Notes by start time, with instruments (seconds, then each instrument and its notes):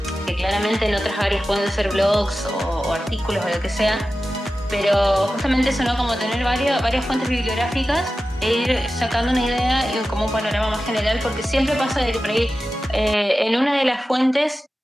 Already playing: string section D#3 D#4 G4 A#4
0.04 detuned saw bass D#2, supersaw synth G3 A#3 D#4 A#4 D#5, synth pluck D#6, open hi-hat
0.16 closed hi-hat
0.28 detuned saw bass D#2, supersaw synth G3 A#3 D#4 A#4 D#5, synth pluck D#6, kick, closed hi-hat
0.39 detuned saw bass D#2, closed hi-hat
0.51 detuned saw bass D#2, open hi-hat
0.63 supersaw synth G3 A#3 D#4 A#4 D#5, synth pluck D#6, clap, closed hi-hat
0.74 detuned saw bass D#2, kick, clap, closed hi-hat
0.86 detuned saw bass D#2, closed hi-hat
0.97 detuned saw bass D#2, supersaw synth G3 A#3 D#4 A#4 G5, synth pluck G6, open hi-hat
1.09 closed hi-hat
1.21 detuned saw bass D#2, kick, closed hi-hat
1.32 supersaw synth G3 A#3 D#4 A#4 C#5, synth pluck C#6, closed hi-hat
1.44 detuned saw bass D#1, open hi-hat
1.56 supersaw synth G3 A#3 D#4 A#4 D#5, synth pluck D#6, closed hi-hat
1.67 detuned saw bass D#2, kick, clap, closed hi-hat
1.79 closed hi-hat
1.90 detuned saw bass D#2, supersaw synth G3 A#3 D#4 A#4 D#5, synth pluck D#6, open hi-hat, high tom
2.02 closed hi-hat, mid tom
2.14 detuned saw bass G#1, supersaw synth D#3 G#3 B3 G#4, string section G#3 B3, digital synth lead B4, synth pluck B5, kick, closed hi-hat
2.25 detuned saw bass G#1, closed hi-hat
2.37 detuned saw bass G#1, digital synth lead C#5, clap, open hi-hat
2.49 supersaw synth D#3 G#3 B3 G#4 B4, synth pluck B5, closed hi-hat
2.60 detuned saw bass G#1, digital synth lead B4, kick, clap, closed hi-hat
2.72 detuned saw bass G#1, closed hi-hat
2.84 detuned saw bass G#1, supersaw synth D#3 G#3 B3 G#4 C#5, synth pluck C#6, open hi-hat
2.95 closed hi-hat
3.07 detuned saw bass G#1, digital synth lead D#5, kick, closed hi-hat
3.18 supersaw synth D#3 G#3 B3 G#4 A#4, synth pluck A#5, closed hi-hat
3.30 detuned saw bass G#2, open hi-hat
3.42 supersaw synth D#3 G#3 B3 G#4 B4, synth pluck B5, closed hi-hat
3.53 detuned saw bass G#1, kick, clap, closed hi-hat
3.63 digital synth lead E5, closed hi-hat
3.73 digital synth lead D#5
3.77 detuned saw bass G#1, supersaw synth D#3 G#3 B3 G#4 B4, synth pluck B5, open hi-hat
3.82 digital synth lead C#5
3.88 digital synth lead D#5, closed hi-hat
4.00 detuned saw bass G#1, supersaw synth G#3 B3 B4, digital synth lead D#5, synth pluck B5, kick, closed hi-hat
4.12 detuned saw bass G#1, closed hi-hat
4.23 detuned saw bass G#1, open hi-hat
4.35 supersaw synth D#3 G#3 B3 G#4 B4, synth pluck B5, closed hi-hat
4.46 detuned saw bass G#1, kick, clap, closed hi-hat
4.58 detuned saw bass G#1, closed hi-hat
4.70 detuned saw bass G#1, supersaw synth D#3 G#3 B3 G#4 C#5, synth pluck C#6, open hi-hat
4.81 closed hi-hat
4.86 digital synth lead C#5
4.93 detuned saw bass G#1, digital synth lead B4, kick, closed hi-hat
5.05 supersaw synth D#3 G#3 B3 G#4 A#4, synth pluck A#5, closed hi-hat
5.16 detuned saw bass G#2, open hi-hat
5.28 supersaw synth D#3 G#3 B3 G#4 B4, synth pluck B5, closed hi-hat
5.39 detuned saw bass G#1, kick, clap, closed hi-hat
5.51 closed hi-hat
5.63 detuned saw bass G#1, supersaw synth D#3 G#3 B3 G#4 B4, synth pluck B5, open hi-hat
5.74 closed hi-hat
5.86 detuned saw bass E2, string section E3 B3 F#4 G#4, supersaw synth E3 G#3 B3 F#4 B4, digital synth lead B4, synth pluck B5, kick, closed hi-hat
5.98 detuned saw bass E2, closed hi-hat
6.09 detuned saw bass E2, digital synth lead C#5, clap, open hi-hat
6.21 supersaw synth E3 G#3 B3 F#4 B4, synth pluck B5, closed hi-hat
6.32 detuned saw bass E2, kick, clap, closed hi-hat
6.44 detuned saw bass E2, closed hi-hat
6.56 detuned saw bass E2, supersaw synth E3 G#3 B3 F#4 C#5, digital synth lead B4, synth pluck C#6, open hi-hat
6.67 closed hi-hat
6.79 detuned saw bass E2, digital synth lead E5, kick, closed hi-hat
6.91 supersaw synth E3 G#3 B3 F#4 G#4, synth pluck G#5, closed hi-hat
7.02 detuned saw bass E1, digital synth lead F#5, open hi-hat
7.14 supersaw synth E3 G#3 B3 F#4 B4, synth pluck B5, closed hi-hat
7.25 detuned saw bass E2, kick, clap, closed hi-hat
7.37 closed hi-hat
7.49 detuned saw bass E2, supersaw synth E3 G#3 B3 F#4 B4, synth pluck B5, open hi-hat
7.60 closed hi-hat
7.72 detuned saw bass E2, supersaw synth F#4 B4, digital synth lead F#5, synth pluck B5, kick, closed hi-hat
7.84 detuned saw bass E2, closed hi-hat
7.95 detuned saw bass E2, open hi-hat
8.07 supersaw synth E3 G#3 B3 F#4 B4, synth pluck B5, closed hi-hat
8.18 detuned saw bass E2, kick, clap, closed hi-hat
8.30 detuned saw bass E2, closed hi-hat
8.42 detuned saw bass E2, supersaw synth E3 G#3 B3 F#4 C#5, digital synth lead A#5, synth pluck C#6, open hi-hat
8.53 closed hi-hat
8.65 detuned saw bass E2, digital synth lead G#5, kick, closed hi-hat
8.77 supersaw synth E3 G#3 B3 F#4 G#4, synth pluck G#5, closed hi-hat
8.88 detuned saw bass E2, digital synth lead F#5, open hi-hat
9.00 closed hi-hat
9.11 detuned saw bass E2, supersaw synth E3 G#3 B3 F#4 E5, digital synth lead F#5, synth pluck E6, kick, clap, closed hi-hat
9.23 closed hi-hat
9.35 detuned saw bass E1, supersaw synth E3 G#3 B3 F#4 G#4, synth pluck G#5, open hi-hat
9.46 closed hi-hat
9.58 detuned saw bass C#2, string section C#3 C#4 E4, supersaw synth E3 G#3 C#4 G#4 C#5, digital synth lead C#5, synth pluck C#6, kick, closed hi-hat
9.70 detuned saw bass C#2, closed hi-hat
9.81 detuned saw bass C#2, digital synth lead D#5, clap, open hi-hat
9.93 supersaw synth E3 G#3 C#4 G#4 C#5, synth pluck C#6, closed hi-hat
10.05 detuned saw bass C#2, digital synth lead C#5, kick, clap, closed hi-hat
10.16 detuned saw bass C#2, closed hi-hat
10.28 detuned saw bass C#2, supersaw synth E3 G#3 C#4 G#4 D#5, synth pluck D#6, open hi-hat
10.39 closed hi-hat
10.51 detuned saw bass C#2, digital synth lead E5, kick, closed hi-hat
10.63 supersaw synth E3 G#3 C#4 G#4 B4, synth pluck B5, closed hi-hat
10.74 detuned saw bass G#1, open hi-hat
10.86 supersaw synth E3 G#3 C#4 G#4 C#5, synth pluck C#6, closed hi-hat
10.98 detuned saw bass C#2, kick, clap, closed hi-hat
11.09 closed hi-hat
11.21 detuned saw bass C#2, supersaw synth E3 G#3 C#4 G#4 C#5, synth pluck C#6, open hi-hat
11.32 closed hi-hat
11.44 detuned saw bass C#2, supersaw synth E3 G#3 C#4 G#4 C#5, digital synth lead E5, synth pluck C#6, kick, closed hi-hat
11.56 detuned saw bass C#2, closed hi-hat
11.67 detuned saw bass C#2, open hi-hat
11.79 supersaw synth E3 G#3 C#4 G#4 C#5, synth pluck C#6, closed hi-hat
11.91 detuned saw bass C#2, kick, clap, closed hi-hat
12.02 detuned saw bass C#2, closed hi-hat
12.14 detuned saw bass C#2, supersaw synth E3 G#3 C#4 G#4 D#5, synth pluck D#6, open hi-hat
12.25 closed hi-hat
12.37 detuned saw bass C#2, digital synth lead C#5, kick, closed hi-hat
12.49 supersaw synth E3 G#3 C#4 G#4 B4, synth pluck B5, closed hi-hat
12.60 detuned saw bass G#1, open hi-hat
12.72 supersaw synth E3 G#3 C#4 G#4 C#5, synth pluck C#6, closed hi-hat
12.84 detuned saw bass C#2, kick, clap, closed hi-hat
12.95 closed hi-hat
13.07 detuned saw bass C#2, supersaw synth E3 G#3 C#4 G#4 C#5, synth pluck C#6, open hi-hat